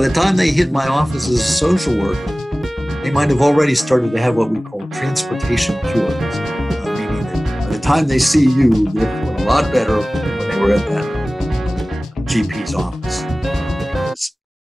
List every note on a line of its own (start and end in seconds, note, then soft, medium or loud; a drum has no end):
0.00 0.49 D#4 medium
0.09 0.23 F#3 medium
0.09 0.23 A#3 medium
0.09 0.22 C#4 medium
0.09 kick medium
0.09 open hi-hat medium
0.09 high conga medium
0.09 low conga medium
0.09 shekere medium
0.22 0.43 D#3 medium
0.22 muted clean electric guitar stroke soft
0.22 kick medium
0.22 snare medium
0.22 shekere soft
0.34 closed hi-hat medium
0.34 low conga medium
0.34 shekere medium
0.48 0.62 C#3 medium
0.48 0.57 D#3 medium
0.48 muted clean electric guitar stroke soft
0.48 kick medium
0.48 high conga medium
0.48 shekere soft
0.59 0.91 C3 medium
0.59 muted clean electric guitar stroke soft
0.59 kick medium
0.59 closed hi-hat medium
0.59 high conga medium
0.59 shekere medium
0.74 muted clean electric guitar stroke soft
0.74 shekere soft
0.84 1.01 F#3 medium
0.84 1.02 A#3 medium
0.84 1.02 C#4 medium
0.84 closed hi-hat medium
0.84 high conga medium
0.84 shekere medium
0.99 1.29 D#2 medium
0.99 1.13 D#3 medium
0.99 shekere soft
1.10 1.24 F#3 medium
1.10 1.23 A#3 medium
1.10 closed hi-hat soft
1.10 low conga medium
1.10 shekere medium
1.24 1.32 C#3 medium
1.24 muted clean electric guitar stroke soft
1.24 snare medium
1.24 shekere soft
1.35 1.56 D#2 loud
1.35 1.52 F#3 medium
1.35 1.53 A#3 medium
1.35 1.53 C#4 medium
1.35 1.78 C#5 loud
1.35 kick medium
1.35 closed hi-hat medium
1.35 low conga medium
1.35 shekere medium
1.49 1.64 F3 medium
1.49 closed hi-hat soft
1.49 high conga medium
1.49 shekere soft
1.61 1.73 F#2 medium
1.61 muted clean electric guitar stroke soft
1.61 kick medium
1.61 closed hi-hat soft
1.61 shekere medium
1.74 1.90 D#3 medium
1.74 1.86 A#3 soft
1.74 1.86 C#4 medium
1.74 2.27 A#4 loud
1.74 snare soft
1.74 closed hi-hat soft
1.74 shekere soft
1.86 2.07 D#2 loud
1.86 muted clean electric guitar stroke soft
1.86 closed hi-hat medium
1.86 shekere medium
2.00 2.15 C#3 medium
2.00 muted clean electric guitar stroke soft
2.00 high conga medium
2.00 shekere soft
2.12 2.26 F#3 medium
2.12 2.25 A#3 medium
2.12 2.25 C#4 medium
2.12 kick medium
2.12 open hi-hat medium
2.12 high conga medium
2.12 low conga medium
2.12 shekere medium
2.26 2.41 D#3 medium
2.26 2.62 G#4 medium
2.26 muted clean electric guitar stroke soft
2.26 kick medium
2.26 snare medium
2.26 shekere soft
2.38 muted fingered electric bass stroke soft
2.38 closed hi-hat medium
2.38 shekere medium
2.51 2.66 C#3 medium
2.51 2.61 D#3 medium
2.51 muted clean electric guitar stroke soft
2.51 kick medium
2.51 shekere soft
2.63 3.16 A#4 medium
2.63 muted clean electric guitar stroke soft
2.63 kick medium
2.63 closed hi-hat medium
2.63 high conga medium
2.63 shekere medium
2.77 2.97 C#2 medium
2.77 2.92 D#3 medium
2.77 muted clean electric guitar stroke soft
2.77 shekere soft
2.88 3.05 F#3 medium
2.88 3.05 A#3 medium
2.88 3.05 C#4 medium
2.88 closed hi-hat medium
2.88 high conga medium
2.88 shekere medium
3.03 3.17 D#3 medium
3.03 shekere soft
3.13 3.25 F#2 medium
3.13 3.27 F#3 medium
3.13 3.27 A#3 medium
3.13 3.26 C#4 medium
3.13 3.40 G#4 medium
3.13 closed hi-hat soft
3.13 low conga medium
3.13 shekere medium
3.27 3.37 A#1 medium
3.27 3.36 C#3 medium
3.27 muted clean electric guitar stroke soft
3.27 snare medium
3.27 closed hi-hat soft
3.27 high conga medium
3.27 shekere soft
3.38 3.55 F#3 medium
3.38 3.55 C#4 medium
3.38 3.82 A#4 medium
3.38 muted clean electric guitar stroke medium
3.55 3.68 F3 medium
3.64 muted clean electric guitar stroke soft
3.78 3.93 D#3 medium
3.78 3.89 A#3 soft
3.78 3.89 C#4 soft
3.78 4.56 D#4 medium
3.90 muted clean electric guitar stroke soft
4.04 4.19 C#3 medium
4.04 muted clean electric guitar stroke soft
4.15 4.28 A#3 medium
4.15 4.28 C#4 medium
4.29 4.44 D#3 medium
4.29 muted clean electric guitar stroke soft
4.55 4.70 C#3 medium
4.55 muted clean electric guitar stroke soft
4.66 muted clean electric guitar stroke soft
4.80 4.95 D#3 medium
4.80 muted clean electric guitar stroke medium
4.91 5.29 F#2 medium
4.91 5.08 F#3 medium
4.91 5.33 F#3 medium
4.91 5.08 A#3 medium
4.91 5.08 C#4 medium
4.91 5.35 F#4 medium
5.07 5.20 D#3 medium
5.16 5.31 F#3 medium
5.16 muted clean electric guitar stroke medium
5.31 5.38 C#3 medium
5.31 5.83 C#3 medium
5.31 5.82 C#4 medium
5.31 5.83 C#5 medium
5.31 muted clean electric guitar stroke soft
5.42 5.63 D#2 loud
5.42 5.56 F#3 medium
5.42 5.56 A#3 medium
5.42 5.55 C#4 medium
5.42 kick loud
5.42 closed hi-hat medium
5.42 low conga medium
5.42 shekere medium
5.56 5.71 F3 medium
5.56 muted clean electric guitar stroke soft
5.56 kick medium
5.56 closed hi-hat soft
5.56 shekere medium
5.69 muted clean electric guitar stroke soft
5.69 snare medium
5.69 closed hi-hat soft
5.69 high conga medium
5.69 low conga medium
5.82 5.92 F#2 medium
5.82 6.17 C3 medium
5.82 5.97 D#3 medium
5.82 5.93 A#3 soft
5.82 6.18 C4 medium
5.82 5.94 C#4 medium
5.82 6.17 C5 loud
5.82 kick medium
5.82 snare soft
5.82 high conga medium
5.82 shekere soft
5.94 muted clean electric guitar stroke soft
5.94 closed hi-hat medium
5.94 high conga medium
5.94 shekere medium
6.07 6.28 D#2 loud
6.07 6.21 C#3 medium
6.07 snare medium
6.07 closed hi-hat soft
6.19 6.80 A#2 medium
6.19 6.33 F#3 medium
6.19 6.33 A#3 medium
6.19 6.81 A#3 medium
6.19 6.32 C#4 medium
6.19 6.81 A#4 loud
6.19 closed hi-hat medium
6.19 high conga medium
6.19 low conga medium
6.19 shekere soft
6.33 6.43 G#2 medium
6.33 6.47 D#3 medium
6.33 muted clean electric guitar stroke soft
6.33 closed hi-hat soft
6.33 shekere medium
6.44 6.58 F#3 medium
6.44 6.58 A#3 medium
6.44 6.58 C#4 medium
6.44 muted fingered electric bass stroke soft
6.44 closed hi-hat medium
6.44 high conga medium
6.44 shekere medium
6.58 6.79 C#2 medium
6.58 6.72 C#3 medium
6.58 muted clean electric guitar stroke soft
6.70 muted clean electric guitar stroke soft
6.70 snare medium
6.70 closed hi-hat medium
6.70 high conga loud
6.70 shekere medium
6.84 7.19 G#2 medium
6.84 6.93 D#3 medium
6.84 6.98 D#3 medium
6.84 7.20 G#3 medium
6.84 7.19 G#4 medium
6.84 shekere soft
6.94 7.08 F#3 medium
6.94 7.08 A#3 medium
6.94 7.06 C#4 medium
6.94 closed hi-hat medium
6.94 shekere loud
7.08 7.18 A#1 loud
7.08 7.23 D#3 medium
7.08 7.19 A#3 soft
7.08 7.19 C#4 medium
7.20 7.94 F#2 medium
7.20 muted clean electric guitar stroke soft
7.20 closed hi-hat medium
7.20 low conga medium
7.20 shekere soft
7.24 7.95 F#3 medium
7.24 7.94 F#4 medium
7.34 7.41 C#3 medium
7.34 7.44 D#3 medium
7.34 muted clean electric guitar stroke soft
7.34 kick medium
7.34 closed hi-hat soft
7.34 high conga medium
7.34 shekere medium
7.45 7.66 A#1 loud
7.45 7.59 F#3 medium
7.45 7.58 A#3 loud
7.45 7.58 C#4 medium
7.45 kick loud
7.45 snare soft
7.45 closed hi-hat medium
7.45 shekere medium
7.59 7.73 A#3 medium
7.59 muted clean electric guitar stroke soft
7.59 kick medium
7.59 closed hi-hat soft
7.59 shekere medium
7.70 muted clean electric guitar stroke soft
7.70 snare medium
7.70 closed hi-hat medium
7.70 high conga loud
7.70 low conga medium
7.83 7.94 D#2 medium
7.83 7.99 D#3 medium
7.83 7.95 A#3 soft
7.83 7.95 C#4 medium
7.83 kick medium
7.83 snare soft
7.83 high conga medium
7.83 shekere soft
7.95 muted clean electric guitar stroke soft
7.95 closed hi-hat medium
7.95 high conga medium
7.95 shekere medium
8.10 8.19 A#1 medium
8.10 8.25 C#3 medium
8.10 snare medium
8.20 8.35 F#3 medium
8.20 8.34 A#3 medium
8.20 8.33 C#4 medium
8.20 closed hi-hat medium
8.20 high conga medium
8.20 low conga medium
8.20 shekere soft
8.35 8.45 F#2 medium
8.35 8.50 D#3 medium
8.35 muted clean electric guitar stroke medium
8.35 closed hi-hat soft
8.35 shekere medium
8.46 8.60 F#3 medium
8.46 muted clean electric guitar stroke loud
8.46 muted fingered electric bass stroke soft
8.46 closed hi-hat medium
8.46 high conga medium
8.46 shekere medium
8.60 8.70 D#2 medium
8.60 8.75 C#3 medium
8.60 muted clean electric guitar stroke soft
8.60 closed hi-hat soft
8.71 8.84 A#1 medium
8.71 muted clean electric guitar stroke soft
8.71 snare medium
8.71 closed hi-hat medium
8.71 high conga loud
8.71 shekere medium
8.87 9.01 D#3 medium
8.87 closed hi-hat soft
8.87 shekere soft
8.96 9.09 A#1 medium
8.96 9.35 F#2 medium
8.96 9.11 F#3 medium
8.96 9.10 A#3 medium
8.96 9.09 C#4 medium
8.96 9.35 F#4 medium
8.96 closed hi-hat medium
9.00 9.36 F#3 medium
9.00 shekere loud
9.10 9.26 D#3 medium
9.10 9.21 A#3 soft
9.10 9.21 C#4 medium
9.10 muted fingered electric bass stroke soft
9.22 9.34 D#2 loud
9.22 muted clean electric guitar stroke soft
9.22 closed hi-hat soft
9.22 low conga medium
9.22 shekere soft
9.36 9.84 C#3 medium
9.36 9.44 C#3 medium
9.36 9.85 C#4 medium
9.36 9.85 C#5 loud
9.36 muted clean electric guitar stroke soft
9.36 kick medium
9.36 high conga medium
9.36 shekere medium
9.47 9.69 D#2 loud
9.47 9.62 F#3 medium
9.47 9.60 A#3 medium
9.47 9.60 C#4 medium
9.47 kick loud
9.47 closed hi-hat medium
9.47 shekere medium
9.61 9.77 F3 medium
9.61 muted clean electric guitar stroke soft
9.61 kick medium
9.61 closed hi-hat soft
9.61 shekere medium
9.72 muted clean electric guitar stroke soft
9.72 snare medium
9.72 closed hi-hat medium
9.72 high conga medium
9.86 9.97 F#2 medium
9.86 10.22 C3 loud
9.86 10.02 D#3 medium
9.86 9.98 A#3 soft
9.86 10.24 C4 medium
9.86 10.24 C5 loud
9.86 muted clean electric guitar stroke medium
9.86 kick medium
9.86 snare soft
9.86 shekere soft
9.99 muted clean electric guitar stroke soft
9.99 closed hi-hat medium
9.99 shekere medium
10.13 10.33 D#2 loud
10.13 10.28 C#3 medium
10.13 snare medium
10.13 closed hi-hat soft
10.23 10.89 A#2 medium
10.23 10.38 F#3 medium
10.23 10.91 A#3 medium
10.23 10.37 A#3 medium
10.23 10.36 C#4 medium
10.23 10.89 A#4 loud
10.23 closed hi-hat soft
10.23 high conga medium
10.23 low conga medium
10.27 shekere soft
10.38 10.48 G#2 medium
10.38 muted clean electric guitar stroke soft
10.38 closed hi-hat soft
10.38 shekere medium
10.49 10.63 F#3 medium
10.49 10.62 A#3 medium
10.49 10.62 C#4 medium
10.49 muted fingered electric bass stroke soft
10.49 closed hi-hat medium
10.49 high conga medium
10.49 shekere medium
10.63 10.84 C#2 medium
10.63 10.78 C#3 medium
10.63 muted clean electric guitar stroke soft
10.74 muted clean electric guitar stroke soft
10.74 snare medium
10.74 closed hi-hat medium
10.74 high conga loud
10.74 shekere loud
10.87 11.26 G#2 medium
10.87 10.98 D#3 medium
10.87 11.04 D#3 medium
10.87 11.28 G#3 medium
10.87 11.26 G#4 loud
10.87 shekere soft
11.00 11.14 F#3 medium
11.00 11.15 A#3 medium
11.00 11.13 C#4 medium
11.00 closed hi-hat medium
11.00 shekere medium
11.14 11.24 A#1 loud
11.14 11.29 D#3 medium
11.14 11.25 C#4 medium
11.25 12.02 F#2 medium
11.25 12.03 F#3 medium
11.25 12.02 F#4 medium
11.25 muted clean electric guitar stroke soft
11.25 closed hi-hat medium
11.25 low conga medium
11.25 shekere soft
11.39 11.47 C#3 medium
11.39 11.49 D#3 medium
11.39 muted clean electric guitar stroke soft
11.39 kick medium
11.39 closed hi-hat soft
11.39 high conga medium
11.39 shekere medium
11.50 11.72 A#1 loud
11.50 11.64 F#3 medium
11.50 11.63 C#4 medium
11.50 muted clean electric guitar stroke medium
11.50 kick loud
11.50 snare soft
11.50 closed hi-hat medium
11.50 shekere medium
11.55 low conga medium
11.64 11.80 F3 medium
11.64 muted clean electric guitar stroke soft
11.64 kick medium
11.64 closed hi-hat soft
11.64 shekere medium
11.75 muted clean electric guitar stroke soft
11.75 kick medium
11.75 snare medium
11.75 closed hi-hat medium
11.80 high conga loud
11.89 12.00 D#2 medium
11.89 12.05 D#3 medium
11.89 12.00 A#3 medium
11.89 12.01 C#4 medium
11.89 snare soft
11.93 shekere soft
12.01 muted clean electric guitar stroke soft
12.01 closed hi-hat medium
12.01 shekere medium
12.17 12.26 A#1 medium
12.17 12.30 C#3 medium
12.27 12.41 F#3 medium
12.27 12.41 A#3 medium
12.27 12.40 C#4 medium
12.27 open hi-hat medium
12.27 high conga medium
12.27 low conga medium
12.27 shekere soft
12.41 12.51 F#2 medium
12.41 12.55 D#3 medium
12.41 muted clean electric guitar stroke soft
12.41 closed hi-hat soft
12.41 shekere medium
12.52 12.66 F#3 loud
12.52 12.66 A#3 loud
12.52 12.65 C#4 loud
12.52 muted fingered electric bass stroke soft
12.52 closed hi-hat medium
12.52 shekere medium
12.66 12.76 D#2 medium
12.66 12.81 C#3 medium
12.66 muted clean electric guitar stroke soft
12.66 closed hi-hat soft
12.78 12.90 A#1 medium
12.78 muted clean electric guitar stroke soft
12.78 snare medium
12.78 closed hi-hat medium
12.78 high conga loud
12.78 shekere medium
12.92 13.06 D#3 medium
12.92 snare soft
12.92 closed hi-hat soft
12.92 shekere soft
13.03 13.15 A#1 medium
13.03 13.41 F#2 medium
13.03 13.17 F#3 medium
13.03 13.16 A#3 medium
13.03 13.41 F#4 medium
13.03 snare soft
13.03 closed hi-hat medium
13.03 shekere medium
13.08 13.42 F#3 medium
13.17 13.32 D#3 medium
13.17 13.28 A#3 soft
13.17 13.28 C#4 medium
13.17 muted fingered electric bass stroke soft
13.28 13.40 D#2 medium
13.28 muted clean electric guitar stroke soft
13.28 closed hi-hat medium
13.28 low conga medium
13.28 shekere soft
13.43 13.50 C#3 medium
13.43 13.92 C#3 medium
13.43 13.92 C#4 medium
13.43 13.91 C#5 loud
13.43 muted clean electric guitar stroke soft
13.43 kick medium
13.43 high conga medium
13.43 shekere medium
13.53 13.74 D#2 loud
13.53 13.67 F#3 medium
13.53 13.67 A#3 medium
13.53 13.66 C#4 medium
13.53 kick medium
13.53 snare soft
13.53 closed hi-hat medium
13.53 shekere medium
13.67 13.83 F3 medium
13.67 muted clean electric guitar stroke soft
13.67 kick medium
13.67 closed hi-hat soft
13.67 shekere medium
13.79 muted clean electric guitar stroke soft
13.79 snare medium
13.79 closed hi-hat medium
13.79 high conga medium
13.79 low conga medium
13.93 14.02 F#2 medium
13.93 14.14 C3 medium
13.93 14.07 D#3 medium
13.93 14.04 A#3 soft
13.93 14.14 C4 loud
13.93 14.03 C#4 medium
13.93 14.14 C5 loud
13.93 kick medium
13.93 shekere soft
14.04 muted clean electric guitar stroke soft
14.04 closed hi-hat medium
14.04 shekere medium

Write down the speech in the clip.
the time they hit my office as a social worker, they might have already started to have what we call transportation cures, uh, meaning that by the time they see you, they're feeling a lot better than when they were in that uh, GP's office uh, because